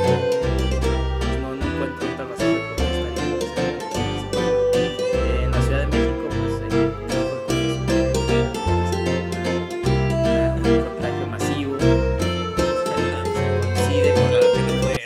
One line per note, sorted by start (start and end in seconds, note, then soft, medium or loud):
0.00 0.17 F#2 medium
0.00 0.14 C3 medium
0.00 0.15 F#3 medium
0.00 0.15 A3 medium
0.00 0.14 C4 medium
0.00 0.45 C5 loud
0.04 0.15 D#4 medium
0.04 0.15 F#4 medium
0.04 0.15 A4 medium
0.04 0.30 B4 medium
0.32 0.58 A#4 medium
0.41 1.36 C2 medium
0.41 0.63 C3 medium
0.41 0.64 G3 medium
0.41 0.64 A#3 medium
0.41 0.64 E4 medium
0.41 1.63 G4 medium
0.41 0.64 G4 medium
0.58 0.69 D5 medium
0.71 0.76 C5 medium
0.81 0.93 C3 medium
0.81 0.93 G3 medium
0.81 0.93 A#3 medium
0.81 0.93 E4 medium
0.81 0.93 G4 medium
0.81 1.43 A#4 medium
1.21 1.32 C3 medium
1.21 1.32 G3 medium
1.21 1.32 A#3 medium
1.21 1.32 E4 medium
1.21 1.33 G4 medium
1.60 2.23 E2 medium
1.60 1.82 E3 medium
1.60 1.82 G3 medium
1.60 1.82 B3 medium
1.60 1.82 D4 medium
1.60 1.82 E4 medium
1.60 1.82 G4 medium
1.60 2.00 B4 medium
1.60 1.83 B4 medium
2.00 2.11 E3 medium
2.00 2.11 G3 medium
2.00 2.11 B3 medium
2.00 2.11 D4 medium
2.00 2.11 E4 medium
2.00 2.40 G4 medium
2.00 2.12 G4 medium
2.00 2.12 B4 medium
2.38 2.70 A1 medium
2.38 2.50 E3 medium
2.38 2.50 G3 medium
2.38 2.51 C#4 medium
2.38 2.51 E4 medium
2.38 2.75 A4 medium
2.38 2.51 A4 medium
2.38 2.75 C#5 medium
2.77 3.71 D2 medium
2.77 2.99 D3 medium
2.77 2.99 F3 medium
2.77 3.00 C4 medium
2.77 3.00 D4 medium
2.77 3.99 F4 medium
2.77 3.00 A4 medium
2.77 3.16 D5 loud
3.16 3.29 D3 medium
3.16 3.29 F3 medium
3.16 3.29 C4 medium
3.16 3.29 D4 medium
3.16 3.29 A4 medium
3.16 3.42 C5 medium
3.41 3.78 A#4 medium
3.56 3.67 D3 medium
3.56 3.68 F3 medium
3.56 3.68 C4 medium
3.56 3.68 D4 medium
3.56 3.68 A4 medium
3.80 3.90 A4 medium
3.91 4.89 G1 medium
3.91 3.94 C#5 medium
3.91 4.33 D5 medium
3.96 4.17 D3 medium
3.96 4.17 F3 medium
3.96 4.17 B3 medium
3.96 4.17 D4 medium
3.96 5.17 G4 medium
3.96 4.18 G4 medium
4.33 4.47 D3 medium
4.33 4.47 F3 medium
4.33 4.70 B4 medium
4.37 4.47 B3 medium
4.37 4.47 D4 medium
4.37 4.47 G4 medium
4.73 4.85 D3 medium
4.73 4.85 F3 medium
4.73 4.85 B3 medium
4.73 4.85 D4 medium
4.73 4.86 G4 medium
4.73 4.96 D5 medium
4.99 7.05 C5 medium
5.13 6.07 C2 medium
5.13 5.34 C3 medium
5.13 5.34 G3 medium
5.13 5.35 A#3 medium
5.13 5.35 E4 medium
5.13 5.35 G4 medium
5.13 5.53 A4 medium
5.51 5.64 C3 medium
5.51 5.64 G3 medium
5.51 5.64 A#3 medium
5.51 5.64 E4 medium
5.51 5.88 G4 medium
5.51 5.64 G4 medium
5.89 6.03 C3 medium
5.89 6.03 G3 medium
5.89 6.03 A#3 medium
5.89 6.71 E4 medium
5.89 6.04 E4 medium
5.89 6.03 G4 medium
6.30 7.24 G1 medium
6.30 6.52 C3 medium
6.30 6.52 G3 medium
6.30 6.53 A#3 medium
6.30 6.53 E4 medium
6.30 6.53 G4 medium
6.70 6.81 C3 medium
6.70 6.82 G3 medium
6.70 6.82 A#3 medium
6.70 6.82 E4 medium
6.70 6.82 G4 medium
6.70 6.96 A4 medium
6.93 7.07 G#4 medium
7.09 7.20 C3 medium
7.09 7.21 G3 medium
7.09 7.21 A#3 medium
7.09 7.21 E4 medium
7.09 7.45 G4 medium
7.09 7.21 G4 medium
7.09 7.50 C5 medium
7.48 8.42 C2 medium
7.48 7.70 C3 medium
7.48 7.70 G3 medium
7.48 7.70 A#3 medium
7.48 7.70 E4 medium
7.48 8.70 G4 medium
7.48 7.70 G4 medium
7.48 7.86 D5 loud
7.88 7.99 C3 medium
7.88 7.99 G3 medium
7.88 7.99 A#3 medium
7.88 7.99 E4 medium
7.88 8.00 G4 medium
7.88 8.14 C5 loud
8.14 8.54 A#4 loud
8.28 8.39 C3 medium
8.28 8.39 G3 medium
8.28 8.39 A#3 medium
8.28 8.39 E4 medium
8.28 8.39 G4 medium
8.54 8.93 A4 medium
8.65 9.60 F2 medium
8.65 8.88 F3 medium
8.65 8.88 C4 medium
8.65 8.88 D#4 medium
8.65 9.88 F4 medium
8.65 8.89 A4 medium
8.92 9.28 G4 medium
9.06 9.17 F3 medium
9.06 9.17 C4 medium
9.06 9.17 D#4 medium
9.06 9.17 A4 medium
9.32 9.69 F4 medium
9.44 9.56 F3 medium
9.44 9.56 C4 medium
9.44 9.57 D#4 medium
9.44 9.57 A4 medium
9.70 9.83 F4 medium
9.83 10.77 C2 medium
9.83 10.05 C3 medium
9.83 10.05 G3 medium
9.83 10.06 A#3 medium
9.83 10.64 E4 medium
9.83 10.06 E4 medium
9.83 10.06 G4 medium
9.83 10.10 G4 medium
10.10 10.46 E4 medium
10.24 10.35 C3 medium
10.24 10.35 G3 medium
10.24 10.35 A#3 medium
10.24 10.35 E4 medium
10.24 10.36 G4 medium
10.62 10.74 C3 medium
10.62 10.74 G3 medium
10.62 10.75 A#3 medium
10.62 10.75 E4 medium
10.62 10.99 G4 medium
10.62 10.75 G4 medium
11.00 11.63 G1 medium
11.00 11.23 D3 medium
11.00 11.23 F3 medium
11.00 11.24 A#3 medium
11.00 11.24 D4 medium
11.00 11.41 F4 medium
11.00 11.24 G4 medium
11.40 11.51 D3 medium
11.40 11.52 F3 medium
11.40 11.52 A#3 medium
11.40 11.52 D4 medium
11.40 11.52 G4 medium
11.40 11.66 G4 medium
11.67 11.81 A4 medium
11.79 12.10 C2 medium
11.79 11.91 C3 medium
11.79 11.91 G3 medium
11.79 11.91 A#3 medium
11.79 11.92 E4 medium
11.79 11.92 G4 medium
11.79 12.20 A#4 medium
11.79 12.21 C5 medium
12.18 12.49 F2 medium
12.18 12.40 F3 medium
12.18 12.41 C4 medium
12.18 12.41 D#4 medium
12.18 13.39 A4 medium
12.18 12.41 A4 medium
12.18 12.58 D5 medium
12.56 12.90 D#2 medium
12.56 12.69 F3 medium
12.56 12.69 C4 medium
12.56 12.69 D#4 medium
12.56 12.69 A4 medium
12.56 12.81 C5 medium
12.86 13.24 A4 medium
12.95 13.29 F2 medium
12.95 13.08 F3 medium
12.95 13.08 C4 medium
12.95 13.09 D#4 medium
12.95 13.09 A4 medium
13.25 13.60 G#4 medium
13.34 14.29 F#2 medium
13.34 13.57 C3 medium
13.34 13.57 F#3 medium
13.34 13.57 A3 medium
13.34 13.57 D#4 medium
13.34 13.58 F#4 medium
13.34 14.56 C5 loud
13.62 13.76 F#4 medium
13.75 13.86 C3 medium
13.75 13.87 F#3 medium
13.75 13.87 A3 medium
13.75 13.87 D#4 medium
13.75 13.87 F#4 medium
13.75 14.01 B4 medium
14.04 14.16 A4 medium
14.15 14.26 C3 medium
14.15 14.26 F#3 medium
14.15 14.26 A3 medium
14.15 14.26 D#4 medium
14.15 14.26 F#4 medium
14.15 14.41 B4 medium
14.41 14.66 A#4 medium
14.53 14.84 C2 medium
14.53 14.75 C3 medium
14.53 14.75 G3 medium
14.53 14.75 A#3 medium
14.53 14.76 E4 medium
14.53 14.97 G4 medium
14.53 14.76 G4 medium
14.69 14.80 D5 medium
14.82 14.93 C5 medium
14.92 14.97 C2 medium
14.92 14.97 C3 medium
14.92 14.97 G3 medium